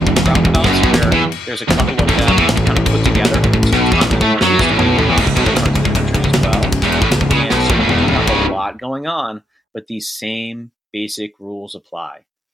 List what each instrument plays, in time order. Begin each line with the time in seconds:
0.07 picked electric bass E1, distorted electric guitar E2, kick
0.16 picked electric bass E1, distorted electric guitar E2, snare, crash
0.26 picked electric bass E1, distorted electric guitar E2, kick
0.35 picked electric bass E1, distorted electric guitar E2, kick
0.45 picked electric bass E1, distorted electric guitar E2, kick
0.55 kick, crash
0.64 picked electric bass F#1, distorted electric guitar F#2, kick, snare
0.83 picked electric bass B1, distorted electric guitar B2, kick
0.92 picked electric bass E1, distorted electric guitar E2, snare, crash
1.02 picked electric bass E1, distorted electric guitar E2, kick
1.12 picked electric bass E2, distorted electric guitar E3, kick
1.32 crash
1.69 picked electric bass E1, distorted electric guitar E2, snare, crash
1.79 picked electric bass E1, distorted electric guitar E2, kick
1.88 muted distorted electric guitar stroke, muted picked electric bass stroke
1.99 picked electric bass E1, distorted electric guitar E2, kick
2.08 picked electric bass A1, distorted electric guitar A2, kick, crash
2.17 picked electric bass A1, distorted electric guitar A2, kick, snare
2.27 picked electric bass F#2, distorted electric guitar F#3, kick
2.38 picked electric bass E2, distorted electric guitar E3, kick
2.47 picked electric bass A1, distorted electric guitar A2, snare, crash
2.56 picked electric bass A1, distorted electric guitar A2, kick
2.66 picked electric bass A1, distorted electric guitar A2, kick
2.76 picked electric bass A1, distorted electric guitar A2, kick
2.86 picked electric bass A1, distorted electric guitar A2, kick, crash
3.06 picked electric bass A1, distorted electric guitar A2, kick
3.15 picked electric bass A1, distorted electric guitar A2, kick
3.25 picked electric bass A1, distorted electric guitar A2, snare, crash
3.34 picked electric bass A1, distorted electric guitar A2, kick
3.44 picked electric bass A1, distorted electric guitar A2, kick
3.53 picked electric bass A1, distorted electric guitar A2, kick
3.63 kick, crash
3.73 picked electric bass B1, distorted electric guitar B2, kick, snare
3.92 picked electric bass E2, distorted electric guitar E3, kick
4.01 picked electric bass A1, distorted electric guitar A2, snare, crash
4.11 picked electric bass A1, distorted electric guitar A2, kick
4.21 picked electric bass A2, distorted electric guitar A3, kick
4.41 picked electric bass F#2, distorted electric guitar F#3, snare
4.59 picked electric bass E2, distorted electric guitar E3, kick
4.70 picked electric bass A1, distorted electric guitar A2
4.79 picked electric bass B1, distorted electric guitar B2, mid tom
4.98 picked electric bass A1, distorted electric guitar A2, floor tom
5.09 picked electric bass E2, distorted electric guitar E3
5.17 picked electric bass C#1, distorted electric guitar C#2, kick, crash
5.27 picked electric bass C#1, distorted electric guitar C#2, kick
5.36 picked electric bass B1, distorted electric guitar B2, kick, ride
5.45 picked electric bass A1, distorted electric guitar A2, kick
5.55 picked electric bass C#1, distorted electric guitar C#2, snare, ride
5.66 picked electric bass C#1, distorted electric guitar C#2, kick
5.75 picked electric bass C#1, distorted electric guitar C#2, kick, ride
5.85 picked electric bass C#1, distorted electric guitar C#2, kick
5.95 picked electric bass C#1, distorted electric guitar C#2, kick, ride
6.14 picked electric bass C#1, distorted electric guitar C#2, kick, ride
6.24 picked electric bass C#1, distorted electric guitar C#2, kick
6.33 picked electric bass C#1, distorted electric guitar C#2, snare, ride
6.43 picked electric bass C#1, distorted electric guitar C#2, kick
6.53 picked electric bass C#1, distorted electric guitar C#2, kick, ride
6.63 picked electric bass C#1, distorted electric guitar C#2, kick
6.72 kick, ride
6.82 picked electric bass E1, distorted electric guitar E2, kick, snare
6.92 ride
7.01 picked electric bass A1, distorted electric guitar A2, kick
7.11 picked electric bass C#1, distorted electric guitar C#2, snare, ride
7.21 picked electric bass C#1, distorted electric guitar C#2, kick
7.31 picked electric bass C#2, distorted electric guitar C#3, kick, ride
7.50 picked electric bass B1, distorted electric guitar B2, snare
7.70 picked electric bass A1, distorted electric guitar A2, kick
7.79 picked electric bass C#1, distorted electric guitar C#2
7.89 picked electric bass E1, distorted electric guitar E2, mid tom
8.08 picked electric bass C#1, distorted electric guitar C#2, floor tom
8.17 picked electric bass A1, distorted electric guitar A2
8.27 picked electric bass C#1, distorted electric guitar C#2 G#2 C#3, kick, ride bell